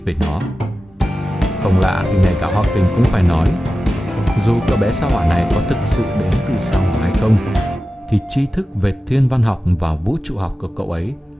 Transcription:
0.21 snare
0.40 high tom
0.60 mid tom
1.00 G1 G2 D3 F3 G3 A#3 D4 G4 A#4 G5, kick, floor tom
1.42 D2 E5, kick, snare, floor tom, mid tom
1.62 G2 D3 G3 A#3 D4 A#4, floor tom, mid tom
1.82 G1 D5, kick
2.03 C5, floor tom
2.22 G1 G2 D3 G3 A#3 D4 A#4, kick, snare
2.33 floor tom
2.44 G1 D5
2.54 mid tom
2.63 F1 F2 C3 F3 A3 C4 F4 A4, kick, floor tom
2.67 C5
3.04 F1, kick, snare, floor tom, mid tom
3.25 F3 A3 C4 F4 A4, floor tom
3.45 F1, kick
3.65 floor tom, mid tom
3.86 G#1 F3 A3 C4 F4 A4, kick, snare
3.96 floor tom
4.07 A1 A2 E3 G3 A3 C4 E4 A4
4.17 mid tom
4.27 G5, kick, floor tom
4.62 D5
4.68 E2 A2 E3 A3 C4 E4 A4 E5, kick, snare, floor tom, mid tom
4.89 floor tom, mid tom
5.08 A1 A2 F3 A3 C4 F4 A4 F5, kick
5.29 floor tom
5.50 A1 E5, kick, snare
5.61 floor tom
5.70 G1 G2 D3 F3 G3 A#3 D4 G4 A#4
5.82 mid tom
5.91 G1 D5, kick, floor tom
6.31 A#1 G2 D3 G3 A#3 D4 A#4 D5, kick, snare, floor tom, mid tom
6.53 floor tom
6.66 D5
6.72 C2 C3 E3 G3 C4 E4 G4 E5, kick
6.92 A#2, floor tom, mid tom
7.14 A2, kick, snare
7.25 floor tom
7.34 G2 C3 G3 C4 E4 G4
7.46 mid tom
7.55 F1 F2 C3 F3 A3 C4 F4 F5, kick, floor tom, china

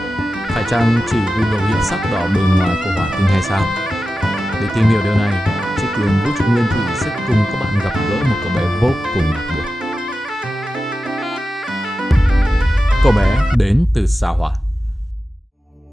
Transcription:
Already playing: G1 G2 B4 B5
0.03 B3
0.19 D4 A5, bodhran
0.34 G3 G4 G5
0.45 B4
0.49 D1 D2 A4 A5, bodhran
0.65 A2 B4 B5, bodhran
0.75 A4 D5
0.80 D3 A4 A5, bodhran
0.96 F3 B4 B5, bodhran
1.04 D5, bodhran
1.11 A2 A4 A5, bodhran
1.27 F3 C5 C6, bodhran
1.39 B4 D5 B5, bodhran
1.43 A3
1.52 B4 D5
1.58 D3 A4 A5
1.72 G1 G2 B4 B5, bodhran
1.87 D3 G4 A5, bodhran
1.91 G5
2.03 B3 A4 A5, bodhran
2.16 B4 D5, bodhran
2.21 D4 B4 B5
2.29 bodhran
2.34 D3 D5 D6, bodhran
2.46 D5
2.52 D4, bodhran
2.57 D5
2.61 E5 F#5
2.66 B3 E5 E6, bodhran
2.82 D4 F5 F6
2.96 C2 C3 E5 E6, bodhran
3.13 G3 D5 D6, bodhran
3.25 C4 C5 C6 D6
3.29 bodhran
3.44 E4 D5 D6, bodhran
3.54 C5, bodhran
3.59 G3 C5 C6, bodhran
3.76 E4 B4, bodhran
3.87 A4 D5 A5
3.91 C4 A4, bodhran
4.02 G4 B4
4.06 E4 G4 G5, bodhran
4.17 B4 D5
4.21 G1 G2 B4 B5, bodhran
4.34 D5
4.38 G3 A4 A5, bodhran
4.49 G4 B4
4.54 C4 G5, bodhran
4.69 E4 B4 B5, bodhran
4.77 D5, bodhran
4.82 G3 C5 C6, bodhran
5.01 E4, bodhran
5.15 C4, bodhran
5.27 G4 D5
5.32 E4 G4 G5
5.46 G1 G2 A4 A5, bodhran
5.59 B4 D5
5.63 D3, bodhran
5.77 B3 A4 A5, bodhran
5.93 D4 B4 B5, bodhran
6.01 D5, bodhran
6.07 D3 A4 A5, bodhran
6.24 D4 C5 C6, bodhran
6.36 B4 D5 B5
6.40 G4 B4, bodhran
6.52 G5 A5
6.56 B3 A4
6.70 C2 C3 B4 B5, bodhran
6.86 G3 A4 A5, bodhran
6.98 E4 G4 B4 G5 A5, bodhran
7.15 G3 C5 D5 C6, bodhran
7.25 D5, bodhran
7.31 E4 C5 C6, bodhran
7.44 G3 D6
7.49 C6, bodhran
7.60 C3 B5, bodhran
7.65 C6
7.76 D5
7.80 E4 G4 G5
7.91 A4 B4, bodhran
7.95 D2 D3 A4 A5
8.11 A3, bodhran
8.20 D5 D6
8.25 F4 C5 C6, bodhran
8.42 A3 C5, bodhran
8.49 bodhran
8.56 F4 D5 D6, bodhran
8.73 A3, bodhran
8.88 D3, bodhran
9.04 F4 C5 C6, bodhran
9.19 D3 D5 D6
9.32 B4 E5 B5
9.48 C4 D4 F4 C5 C6
9.60 D6
9.64 C5 D5
9.71 C6
9.80 C4 D4 F4 A4 A5
9.93 D5
9.97 C5 C6
10.08 B4 D5
10.12 B4 B5
10.25 A4 D5 A5
10.29 A4
10.42 C3 G4 G5
10.63 G4 A4
10.67 G5
10.74 C4 D4 E4 A4 A5
10.92 G4
11.04 C4 D4 E4 G4 A4 G5
11.18 A4 F5
11.22 F4
11.31 A5
11.36 G4 G5
11.63 B4 D5
11.68 G2 B4 B5
11.83 A4
11.98 G3 B3 D4 B4 B5
12.12 A4 D5 A5
12.26 G4 B4 G5
12.30 G3 B3 D4
12.42 A4 B4
12.47 A4 A5
12.61 B4 B5
12.77 D5 D6
12.89 C3 C5 E5
12.93 C6
13.08 B4 B5
13.22 G3 C4 E4 C5 C6
13.37 E5 F#5 E6
13.51 F#5

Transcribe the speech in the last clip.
Phải chăng chỉ vì biểu hiện sắc đỏ bề ngoài của hỏa tinh hay sao? Để tìm hiểu điều này, trước tiên Vũ trụ Nguyên Thủy sẽ cùng các bạn gặp gỡ một cậu bé vô cùng đặc biệt. Cậu bé đến từ sao hỏa.